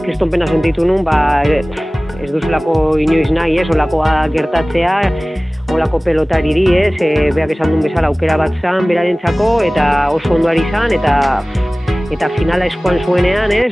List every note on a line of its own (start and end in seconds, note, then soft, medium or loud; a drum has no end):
0.00 0.11 F#3 medium
0.00 0.12 B3 medium
0.00 0.12 F#4 medium
0.00 0.12 G#4 medium
0.00 0.12 B4 medium
0.00 0.12 D#5 medium
0.14 0.60 G#1 loud
0.14 shaker medium
0.31 shaker medium
0.46 0.63 F#3 medium
0.46 0.63 B3 medium
0.46 0.65 F#4 loud
0.46 0.63 G#4 medium
0.46 0.66 B4 loud
0.46 0.66 D#5 loud
0.46 closed hi-hat medium
0.46 shaker medium
0.64 1.08 F#1 medium
0.64 kick medium
0.64 cross-stick medium
0.64 shaker medium
0.79 shaker medium
0.97 shaker soft
1.11 1.41 B1 medium
1.11 1.28 F#3 medium
1.11 1.28 B3 medium
1.11 1.30 F#4 medium
1.11 1.28 G#4 medium
1.11 1.31 B4 medium
1.11 1.31 D#5 loud
1.11 kick medium
1.11 closed hi-hat medium
1.11 shaker medium
1.29 shaker medium
1.44 1.74 E1 loud
1.44 1.90 F#3 loud
1.44 1.90 E4 medium
1.44 1.90 G#4 loud
1.44 kick loud
1.44 shaker medium
1.62 shaker medium
1.76 1.96 F#4 medium
1.76 1.96 G#4 medium
1.76 1.96 E5 medium
1.76 cross-stick loud
1.76 closed hi-hat medium
1.76 shaker medium
1.94 2.24 E1 medium
1.94 2.38 F#3 medium
1.94 2.39 E4 medium
1.94 2.39 G#4 medium
1.94 kick loud
1.94 shaker medium
2.09 cross-stick medium
2.09 shaker medium
2.27 shaker medium
2.42 2.58 F#1 medium
2.42 2.72 F#3 medium
2.42 2.72 E4 medium
2.42 2.59 F#4 medium
2.42 2.59 G#4 medium
2.42 2.73 G#4 medium
2.42 2.58 E5 medium
2.42 cross-stick medium
2.42 closed hi-hat medium
2.42 shaker soft
2.59 2.73 F#4 medium
2.59 2.73 G#4 medium
2.59 2.72 E5 medium
2.59 shaker medium
2.75 3.21 F#1 loud
2.75 kick medium
2.75 shaker medium
2.92 shaker medium
3.07 3.24 F#3 medium
3.07 3.24 E4 medium
3.07 3.26 F#4 medium
3.07 3.26 G#4 medium
3.07 3.24 G#4 medium
3.07 3.27 E5 medium
3.07 closed hi-hat medium
3.07 shaker medium
3.24 3.69 E1 medium
3.24 kick medium
3.24 cross-stick medium
3.24 shaker medium
3.40 cross-stick loud
3.40 shaker medium
3.57 3.72 F#3 medium
3.57 3.72 E4 medium
3.57 3.72 G#4 medium
3.57 shaker medium
3.72 4.02 A#1 loud
3.72 3.91 F#4 medium
3.72 3.92 G#4 loud
3.72 3.92 E5 loud
3.72 kick medium
3.72 closed hi-hat medium
3.72 shaker medium
3.90 shaker medium
4.05 4.35 B1 loud
4.05 4.51 D#3 medium
4.05 4.51 B3 medium
4.05 4.51 A#4 loud
4.05 kick medium
4.05 shaker medium
4.23 shaker medium
4.37 4.56 F#4 medium
4.37 4.57 A#4 medium
4.37 4.57 D#5 loud
4.37 cross-stick loud
4.37 closed hi-hat medium
4.37 shaker medium
4.55 4.85 A#1 medium
4.55 4.99 D#3 medium
4.55 4.99 B3 medium
4.55 5.00 A#4 medium
4.55 shaker medium
4.70 cross-stick medium
4.70 shaker medium
4.88 shaker soft
5.03 5.19 B1 loud
5.03 5.33 D#3 medium
5.03 5.33 B3 medium
5.03 5.20 F#4 medium
5.03 5.20 A#4 medium
5.03 5.33 A#4 medium
5.03 5.19 D#5 medium
5.03 kick medium
5.03 cross-stick medium
5.03 closed hi-hat medium
5.03 shaker soft
5.20 5.34 F#4 medium
5.20 5.34 A#4 medium
5.20 5.33 D#5 medium
5.20 shaker medium
5.35 5.82 B1 loud
5.35 shaker medium
5.53 shaker medium
5.68 5.84 D#3 medium
5.68 5.85 B3 medium
5.68 5.87 F#4 medium
5.68 5.85 A#4 medium
5.68 5.87 A#4 medium
5.68 5.88 D#5 loud
5.68 closed hi-hat medium
5.68 shaker medium
5.85 6.29 A#1 medium
5.85 kick medium
5.85 cross-stick medium
5.85 shaker medium
6.01 shaker medium
6.18 shaker medium
6.33 6.63 C#2 loud
6.33 6.50 D#3 medium
6.33 6.50 B3 medium
6.33 6.52 F#4 medium
6.33 6.53 A#4 medium
6.33 6.50 A#4 medium
6.33 6.53 D#5 medium
6.33 kick medium
6.33 closed hi-hat medium
6.33 shaker medium
6.51 shaker medium
6.66 6.96 E2 loud
6.66 7.12 E3 loud
6.66 7.12 G#3 medium
6.66 7.12 F#4 loud
6.66 kick loud
6.66 shaker medium
6.84 shaker medium
6.98 7.17 F#4 medium
6.98 7.18 G#4 medium
6.98 7.18 E5 medium
6.98 closed hi-hat medium
6.98 shaker medium
7.16 7.45 D#2 medium
7.16 7.60 G#3 medium
7.16 7.60 E4 medium
7.16 7.60 F#4 medium
7.16 kick loud
7.16 shaker medium
7.31 cross-stick medium
7.31 shaker medium
7.49 shaker soft
7.63 7.80 E2 medium
7.63 7.94 E3 medium
7.63 7.94 G#3 medium
7.63 7.81 F#4 medium
7.63 7.94 F#4 medium
7.63 7.80 G#4 medium
7.63 7.80 E5 loud
7.63 cross-stick medium
7.63 closed hi-hat medium
7.63 shaker soft
7.81 7.95 F#4 soft
7.81 7.95 G#4 medium
7.81 7.94 E5 medium
7.81 shaker medium
7.96 8.42 E2 loud
7.96 kick medium
7.96 shaker medium
8.14 shaker medium
8.29 8.45 E3 medium
8.29 8.45 G#3 medium
8.29 8.48 F#4 medium
8.29 8.46 F#4 medium
8.29 8.48 G#4 medium
8.29 8.49 E5 medium
8.29 closed hi-hat medium
8.29 shaker medium
8.46 8.60 D#2 loud
8.46 cross-stick medium
8.46 shaker medium
8.79 8.93 E3 medium
8.79 8.94 G#3 medium
8.79 8.94 F#4 medium
8.94 9.13 F#4 medium
8.94 9.13 G#4 medium
8.94 9.14 E5 loud
9.27 9.57 G#1 loud
9.27 9.43 F#3 loud
9.27 11.85 G#3 medium
9.27 9.43 B3 medium
9.27 11.85 D#4 medium
9.27 13.63 F#4 medium
9.27 9.43 G#4 loud
9.27 11.85 B4 medium
9.27 kick loud
9.27 crash loud
9.27 impact medium
9.27 shaker medium
9.45 shaker medium
9.59 9.78 F#4 medium
9.59 9.79 B4 medium
9.59 9.79 D#5 loud
9.59 closed hi-hat medium
9.59 shaker medium
9.77 10.06 F#1 medium
9.77 9.91 F#3 medium
9.77 9.91 B3 medium
9.77 9.91 G#4 medium
9.77 shaker medium
9.92 cross-stick loud
9.92 shaker medium
10.10 shaker medium
10.24 10.41 G#1 loud
10.24 10.41 F#3 medium
10.24 10.41 B3 medium
10.24 10.43 F#4 medium
10.24 10.41 G#4 medium
10.24 10.44 B4 medium
10.24 10.44 D#5 medium
10.24 kick loud
10.24 cross-stick medium
10.24 closed hi-hat medium
10.24 shaker soft
10.42 shaker medium
10.57 11.03 G#1 loud
10.57 10.74 F#3 medium
10.57 10.74 B3 medium
10.57 10.74 G#4 loud
10.57 shaker medium
10.75 shaker medium
10.90 11.09 F#4 medium
10.90 11.09 B4 loud
10.90 11.09 D#5 loud
10.90 closed hi-hat medium
10.90 shaker medium
11.07 11.51 F#1 medium
11.07 11.22 F#3 medium
11.07 11.22 B3 medium
11.07 11.22 G#4 medium
11.07 kick medium
11.07 cross-stick medium
11.07 shaker medium
11.22 clap loud
11.22 shaker medium
11.40 shaker medium
11.55 11.85 B1 loud
11.55 11.74 F#4 medium
11.55 11.74 B4 loud
11.55 11.75 D#5 loud
11.55 kick medium
11.55 closed hi-hat medium
11.55 shaker medium
11.73 shaker medium
11.88 12.17 E1 loud
11.88 13.63 E3 medium
11.88 12.04 F#3 loud
11.88 13.63 B3 medium
11.88 12.04 E4 medium
11.88 13.63 G#4 medium
11.88 12.04 G#4 loud
11.88 kick loud
11.88 shaker medium
12.05 shaker medium
12.20 12.39 F#4 medium
12.20 12.40 G#4 medium
12.20 12.40 E5 loud
12.20 closed hi-hat medium
12.20 shaker medium
12.38 12.67 E1 medium
12.38 12.52 F#3 medium
12.38 12.52 E4 medium
12.38 12.52 G#4 medium
12.38 kick loud
12.38 shaker medium
12.53 cross-stick loud
12.53 shaker medium
12.70 shaker medium
12.85 13.01 F#1 medium
12.85 13.02 F#3 medium
12.85 13.02 E4 medium
12.85 13.04 F#4 medium
12.85 13.05 G#4 medium
12.85 13.02 G#4 medium
12.85 13.05 E5 loud
12.85 closed hi-hat medium
12.85 shaker soft
13.03 shaker medium
13.18 13.63 F#1 loud
13.18 13.34 F#3 loud
13.18 13.35 E4 medium
13.18 13.35 G#4 loud
13.18 kick medium
13.18 shaker medium
13.36 shaker medium
13.50 13.63 F#4 medium
13.50 13.63 G#4 loud
13.50 13.63 E5 medium
13.50 closed hi-hat medium
13.50 shaker medium